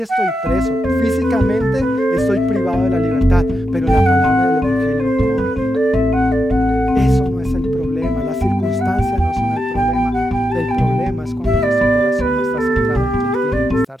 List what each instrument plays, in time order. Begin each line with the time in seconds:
0.09 flute F#5
0.28 flute E5
0.46 upright bass A1, marimba C4
0.65 marimba A4
0.84 upright bass E2, marimba C4, flute C5
1.02 marimba A4
1.22 marimba C4, flute B4
1.41 upright bass A2, marimba A4
1.60 upright bass C2, flute A4
1.78 upright bass A2, marimba C4, flute B4
1.98 marimba A4, flute C5
2.17 upright bass A1, marimba C4, flute D5
2.35 marimba C4, flute E5
2.54 marimba A4, flute C5
2.73 upright bass A1, marimba C4, flute E5
2.92 marimba A4
3.11 marimba C4
3.21 upright bass F#1
3.30 marimba A4
3.49 upright bass A1
3.68 marimba C4
3.87 upright bass A1, marimba A4, flute G5
3.97 upright bass F#2
4.06 marimba C4, flute F#5
4.24 upright bass A1, marimba C4
4.43 marimba A4
4.62 upright bass A1, marimba C4, flute D5
4.81 marimba A4
5.00 marimba C4, flute C5
5.19 upright bass A2, marimba A4
5.37 upright bass F#2, flute B4
5.56 upright bass A2, marimba C4, flute C5
5.75 marimba A4, flute D5
5.93 upright bass A1, marimba C4, flute E5
6.13 marimba C4, flute F#5
6.31 marimba A4, flute D5
6.50 upright bass A1, marimba C4, flute F#5
6.69 marimba A4
6.88 marimba C4
6.97 upright bass C2
7.07 marimba A4
7.26 upright bass A1
7.45 upright bass E1, marimba C4
7.64 upright bass F#1, marimba A4
7.83 upright bass A1, marimba C4
8.02 upright bass A1, marimba B3, flute E5
8.21 marimba G4
8.41 upright bass G2, marimba B3, flute G5
8.60 marimba G4, flute E5
8.79 marimba B3, flute F#5
8.98 upright bass A2, marimba G4, flute G5
9.18 upright bass E2, flute G5
9.36 upright bass A2, marimba B3
9.56 marimba G4, flute A5
9.74 upright bass A1, marimba B3, flute G5
9.93 marimba B3, flute G5
10.12 marimba G4, flute F#5
10.31 upright bass A1, marimba B3, flute G5
10.50 marimba G4, flute A5
10.69 marimba B3, flute G5
10.78 upright bass B1
10.87 marimba G4
11.06 upright bass A1
11.25 marimba B3
11.44 upright bass A1, marimba G4, flute E5
11.53 upright bass A2
11.63 marimba B3, flute D5
11.81 upright bass A1, marimba B3
12.01 marimba G4
12.19 upright bass D2, marimba B3, flute B4
12.38 marimba G4
12.57 marimba B3, flute A4
12.76 upright bass A2, marimba G4
12.95 upright bass B1, flute G4
13.14 upright bass A2, marimba B3
13.33 marimba G4, flute B4
13.52 upright bass A1, marimba C4, flute D5
13.70 upright bass A1, marimba C4, flute A4